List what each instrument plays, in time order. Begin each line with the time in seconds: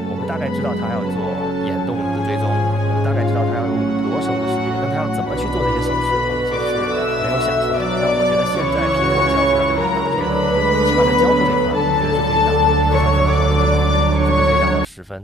Already playing: double bass section F#1, cello section F#2, viola section A3 C#4, violin section A4 A5
0.22 viola section G#3 B3, violin section B4 B5
0.65 viola section B3
1.06 viola section F#3 C#4, violin section A4 A5
1.90 double bass section G#1, cello section G#2, viola section F3 C#4, violin section G#4 G#5
2.33 viola section F3
2.75 viola section G#3
3.14 viola section G#3, violin section F4 F5
3.56 double bass section A1, cello section A2, viola section F#3 C#4, violin section F#4 F#5
3.98 viola section C#4
5.29 double bass section B1, cello section B2, viola section E3 D4, violin section B4 B5
6.13 viola section D3 F#4
6.54 violin section D5 D6
6.95 violin section E5 E6
7.77 viola section F#3 D4, violin section D5 D6
8.20 viola section F#3
8.58 double bass section C#2, cello section C#3, viola section E3 E4, violin section C#5 C#6
8.99 viola section F#4
9.40 viola section E3 E4
9.78 viola section F#3, violin section A#4 A#5
10.18 double bass section D2, cello section D3, viola section F#3 D4, violin section B4 B5
10.59 viola section G#3
10.98 viola section F#3 B3
11.75 double bass section D2, cello section D3, viola section F#3 D4, violin section A4 A5
12.93 violin section C#5 C#6
13.33 violin section D5 D6
14.13 violin section C#5 C#6